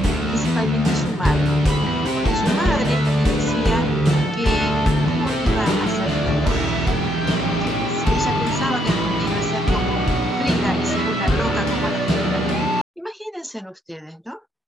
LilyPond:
<<
  \new Staff \with { instrumentName = "Lead electric guitar" } { \time 4/4 \key e \minor \tempo 4 = 75 r2 b''16 b''16 g''16 a''16 g''16 d''16 e''16 d''16 | b'16 b'16 b'16 g'16 a'8 a'2 d''8 | e''8 g''4. a''8 b''4 g''8 | fis''4 r8 e''8 d''4. a''8 | }
  \new Staff \with { instrumentName = "Distorted electric guitar" } { \time 4/4 \key e \minor <d a d'>8 <e b>16 <d a>8 r16 <d a d'>8 <d a>16 <e b>16 <c' g'>16 <a e'>16 <g d'>16 <a e'>16 <d a d'>8 | <d a d'>8 <e b>16 <d a>8 r16 <d a d'>8 <d a>16 <e b>16 <c' g'>16 <a e'>16 <g d'>16 <a e'>16 <d a d'>8 | <e b e' g'>8 <e b e' g'>8 <e b e' g'>8 <e b e' g'>8 <e b e' g'>8 <e b e' g'>8 <e b e' g'>8 <e b e' g'>8 | <b, fis b d' fis'>8 <b, fis b d' fis'>8 <b, fis b d' fis'>8 <b, fis b d' fis'>8 <b, fis b d' fis'>8 <b, fis b d' fis'>8 <b, fis b d' fis'>8 <b, fis b d' fis'>8 | }
  \new Staff \with { instrumentName = "Distorted electric guitar" } { \time 4/4 \key e \minor <d a d'>8 <e b>16 <d a>8 r16 <d a d'>8 <d a>16 <e b>16 <c' g'>16 <a e'>16 <g d'>16 <a e'>16 <d a d'>8 | <d a d'>8 <e b>16 <d a>8 r16 <d a d'>8 <d a>16 <e b>16 <c' g'>16 <a e'>16 <g d'>16 <a e'>16 <d a d'>8 | <e, b, e>2 <e, b, e>2 | <b, fis b>2 <b, fis b>2 | }
  \new Staff \with { instrumentName = "Distorted electric guitar" } { \time 4/4 \key e \minor <d a d'>8 <e b>16 <d a>8 r16 <d a d'>8 <d a>16 <e b>16 <c' g'>16 <a e'>16 <g d'>16 <a e'>16 <d a d'>8 | <d a d'>8 <e b>16 <d a>8 r16 <d a d'>8 <d a>16 <e b>16 <c' g'>16 <a e'>16 <g d'>16 <a e'>16 <d a d'>8 | <e, b, e>4. <e, b, e>2~ <e, b, e>8 | <b, fis b>4. <b, fis b>2~ <b, fis b>8 | }
  \new Staff \with { instrumentName = "Picked electric bass" } { \clef bass \time 4/4 \key e \minor d,8 e,16 d,8 r16 d,8 d,16 e,16 c16 a,16 g,16 a,16 d,8 | d,8 e,16 d,8 r16 d,8 d,16 e,16 c16 a,16 g,16 a,16 d,8 | e,,4 a,,4 g,,4 a,,4 | b,,4 e,4 d,4 dis,4 | }
  \new DrumStaff \with { instrumentName = "Drums" } \drummode { \time 4/4 <hh bd>16 sn16 hh8 <hh sn>16 hh16 <hh bd>16 hh16 <hh bd>8 hh16 <hh bd>16 <hh sn>16 bd16 hh16 hh16 | <hh bd>8 <hh bd>8 <hh sn>8 <hh bd sn>8 <hh bd>8 hh16 <hh bd sn>16 <hh sn>16 hh16 sn16 tomfh16 | <cymc bd>8 <bd cymr>8 <cymr sn>8 cymr8 <bd cymr>8 cymr8 <cymr sn>8 <cymr sn>8 | <bd cymr>8 <bd cymr>8 <cymr sn>8 cymr8 <bd cymr>8 cymr8 <cymr sn>8 cymr8 | }
>>